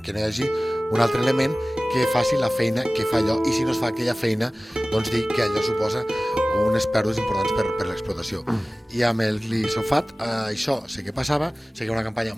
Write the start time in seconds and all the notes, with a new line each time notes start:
0.41 A4
0.95 G#4
1.15 B4
1.23 A4
1.77 B4
2.03 C5
2.85 A4
3.12 E4
4.76 A4
4.84 A4
4.92 A4
4.99 A4
5.07 A4
5.14 A4
5.30 G#4
5.56 A4
6.09 B4
6.37 C5
7.17 B4
7.45 A4
9.64 A4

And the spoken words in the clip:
que no hi hagi un altre element que faci la feina que fa allò i si no es fa aquella feina, doncs dir que allò suposa unes pèrdues importants per, per l'explotació. I amb el glisofat, eh, això sé que passava, sé que una campanya